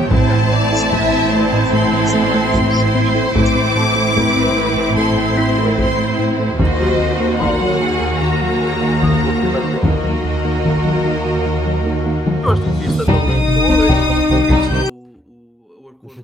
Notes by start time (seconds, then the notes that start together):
Already playing: C#5 G5 E6
0.11 A1 A2 A3 C4 E4 C5 A5, taiko
0.31 A2 C4
0.52 A2 D5
0.72 A3 E4
0.92 A2 A3 E5, taiko
1.12 A2 C4
1.33 A3 C5
1.53 A2
1.73 A2 A3 A4 C6
1.93 A2 C4
2.14 A3 E4
2.34 A3 E4
2.54 A2 A3 C5, taiko
2.75 A2
2.94 A2 C4
3.15 A3 E4
3.35 A1 A2 A3 C4 E4 D6, taiko
3.55 A2 C4
3.76 A2 A4 A5
3.96 A3 E4
4.16 A2 A3 B4, taiko
4.36 A2 C4
4.56 A3
4.77 A2
4.97 A2 A3 A4 C6
5.17 A2 C4
5.37 A3 E4 C5 B6
5.58 A3 E4
5.78 A2 A3 C6, taiko
5.99 A2
6.19 A2 C4
6.39 A3 E4
6.59 D#2 D#3 A#3 F#4 C5 D#5, taiko
6.80 D#2 F#3
7.00 D#2
7.20 D#3 A#3
7.40 D#2 D#3 A#3 A#4 F#5 C6, taiko
7.61 D#2 F#3
7.80 D#3 G#4
8.01 D#2
8.21 D#2 D#3 F#4 A#5
8.42 D#2 F#3
8.61 D#3 A#3 G#4
8.82 D#3 A#3
9.02 D#2 D#3 A#4 D#6, taiko
9.22 D#2
9.43 D#2 F#3 C5
9.63 D#3 A#3
9.83 D#2 D#3 A#3 F#4 A#4 D#5, taiko, reverse cymbal
10.04 D#2 F#3
10.24 D#2
10.45 D#3 A#3
10.65 D#2 D#3, taiko
10.85 D#2 F#3
11.05 D#3
11.25 D#2
11.46 D#2 D#3
11.65 D#2 F#3
11.86 D#3 A#3
12.06 D#3 A#3
12.26 D#2 D#3, taiko high
12.47 D#2, taiko low-mid
12.67 D#2 F#3, taiko mid
12.87 D#3 A#3, taiko low
13.07 C2 C3 G3 D#4 D#6, taiko, sub drop
13.28 C2 C3 G3 D#4 C5
13.48 C3
13.68 C2 C4 D#4 C5
13.88 C2 C3 G3 D#4 G5, taiko
14.09 C2 C4 D#4 C5
14.29 C2 D#3 C4 G4
14.49 C2 C3 G3 D#4, taiko
14.69 C2 D#3 D#4 G4 C5 G6